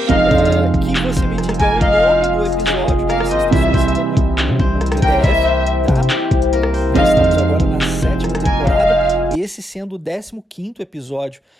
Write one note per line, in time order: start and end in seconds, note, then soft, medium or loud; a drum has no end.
0.00 1.60 A#3 medium
0.00 0.32 C4 medium
0.00 0.16 E4 medium
0.00 1.59 G4 medium
0.00 1.60 A#4 medium
0.00 0.31 C5 medium
0.00 0.16 E5 loud
0.00 0.80 G5 medium
0.09 0.30 F1 loud
0.09 3.48 C3 medium
0.09 3.48 F3 medium
0.09 3.49 G#3 medium
0.09 1.81 D#4 medium
0.09 3.49 D#4 medium
0.09 3.49 F4 medium
0.09 1.81 D#5 loud
0.09 3.49 D#5 medium
0.09 0.50 F5 loud
0.09 3.49 G#5 medium
0.09 kick loud
0.09 closed hi-hat medium
0.31 0.72 F2 loud
0.31 1.17 C4 medium
0.31 1.16 C5 medium
0.31 kick loud
0.31 closed hi-hat soft
0.38 closed hi-hat medium
0.45 closed hi-hat medium
0.52 closed hi-hat medium
0.74 1.15 F1 loud
0.74 kick loud
0.74 closed hi-hat medium
0.95 clap loud
0.95 closed hi-hat medium
1.16 1.58 F1 loud
1.16 2.03 C4 medium
1.16 2.02 C5 medium
1.16 kick loud
1.38 cross-stick medium
1.38 closed hi-hat medium
1.44 closed hi-hat medium
1.49 cross-stick medium
1.49 closed hi-hat medium
1.54 closed hi-hat medium
1.60 1.80 F1 loud
1.60 3.09 A#3 medium
1.60 3.09 A#4 medium
1.60 1.80 G#5 loud
1.60 kick medium
1.60 closed hi-hat medium
1.81 2.84 F1 loud
1.81 3.59 D#4 medium
1.81 3.59 D#5 loud
1.81 2.21 F5 loud
1.81 kick loud
1.81 closed hi-hat medium
2.02 3.31 C4 medium
2.02 3.30 C5 medium
2.24 closed hi-hat medium
2.45 closed hi-hat soft
2.45 open hi-hat medium
2.53 closed hi-hat medium
2.60 closed hi-hat medium
2.67 4.94 G#4 medium
2.67 4.17 G#5 medium
2.67 clap loud
2.67 closed hi-hat medium
2.88 3.33 F1 loud
2.88 kick loud
2.88 closed hi-hat medium
3.09 5.03 A#3 medium
3.09 5.02 A#4 medium
3.09 3.30 F5 medium
3.09 cross-stick medium
3.09 closed hi-hat medium
3.20 cross-stick medium
3.31 3.43 G#1 loud
3.31 3.74 C4 medium
3.31 3.74 C5 medium
3.31 3.51 D#5 medium
3.31 closed hi-hat medium
3.42 3.52 F1 loud
3.51 3.73 C2 loud
3.51 6.91 C3 medium
3.51 6.91 E3 medium
3.51 6.92 G3 medium
3.51 6.92 E4 medium
3.51 5.24 E4 medium
3.51 6.92 E4 medium
3.51 6.92 C5 medium
3.51 5.24 E5 loud
3.51 3.93 E5 loud
3.51 6.92 G5 medium
3.51 kick loud
3.51 closed hi-hat medium
3.74 3.95 C2 loud
3.74 4.60 C4 medium
3.74 4.59 C5 medium
3.74 kick loud
3.74 closed hi-hat soft
3.81 closed hi-hat medium
3.88 closed hi-hat medium
3.95 closed hi-hat medium
4.17 4.50 C2 loud
4.17 kick loud
4.17 closed hi-hat medium
4.38 clap loud
4.38 closed hi-hat medium
4.49 4.59 C3 loud
4.60 5.01 C2 loud
4.60 5.45 C4 medium
4.60 5.45 C5 medium
4.60 kick loud
4.81 cross-stick medium
4.81 closed hi-hat medium
4.86 closed hi-hat medium
4.92 cross-stick loud
4.92 closed hi-hat medium
4.97 closed hi-hat medium
5.02 5.23 C2 loud
5.02 6.53 A#3 medium
5.02 6.53 A#4 medium
5.02 5.23 G5 loud
5.02 kick medium
5.02 closed hi-hat medium
5.24 5.86 C2 loud
5.24 7.01 E4 medium
5.24 7.01 E5 loud
5.24 5.64 E5 loud
5.24 kick loud
5.24 closed hi-hat medium
5.45 6.74 C4 medium
5.45 6.73 C5 medium
5.67 closed hi-hat medium
5.88 6.09 C3 loud
5.88 kick loud
5.88 closed hi-hat soft
5.95 closed hi-hat medium
6.03 closed hi-hat medium
6.10 8.45 G4 medium
6.10 7.66 G5 medium
6.10 clap loud
6.10 closed hi-hat medium
6.31 6.93 C2 loud
6.31 kick medium
6.31 closed hi-hat medium
6.42 closed hi-hat medium
6.53 8.46 A#3 medium
6.53 8.45 A#4 medium
6.53 closed hi-hat medium
6.63 cross-stick loud
6.74 7.17 C4 medium
6.74 7.17 C5 medium
6.74 open hi-hat medium
6.94 7.16 F1 loud
6.94 9.35 C3 medium
6.94 9.35 F3 medium
6.94 9.35 G#3 medium
6.94 8.67 D#4 medium
6.94 9.35 D#4 medium
6.94 9.35 F4 medium
6.94 8.67 D#5 loud
6.94 9.35 D#5 medium
6.94 7.36 F5 loud
6.94 9.35 G#5 medium
6.94 kick loud
6.94 closed hi-hat medium
7.17 7.58 F2 loud
7.17 8.03 C4 medium
7.17 8.02 C5 medium
7.17 kick loud
7.17 closed hi-hat soft
7.24 closed hi-hat medium
7.31 closed hi-hat medium
7.38 closed hi-hat medium
7.60 8.01 F1 loud
7.60 kick loud
7.60 closed hi-hat medium
7.81 clap loud
7.81 closed hi-hat medium
8.02 8.44 F1 loud
8.02 8.89 C4 medium
8.02 8.88 C5 medium
8.02 kick loud
8.24 cross-stick medium
8.24 closed hi-hat medium
8.29 closed hi-hat medium
8.35 cross-stick medium
8.35 closed hi-hat medium
8.40 closed hi-hat medium
8.45 8.66 F1 loud
8.45 9.35 A#3 medium
8.45 9.35 A#4 medium
8.45 8.66 G#5 medium
8.45 kick medium
8.45 closed hi-hat medium
8.67 9.35 F1 loud
8.67 9.35 D#4 medium
8.67 9.35 D#5 loud
8.67 9.07 F5 loud
8.67 kick loud
8.67 closed hi-hat medium
8.88 9.35 C4 medium
8.88 9.35 C5 medium
9.09 closed hi-hat medium
9.31 closed hi-hat soft
9.31 open hi-hat medium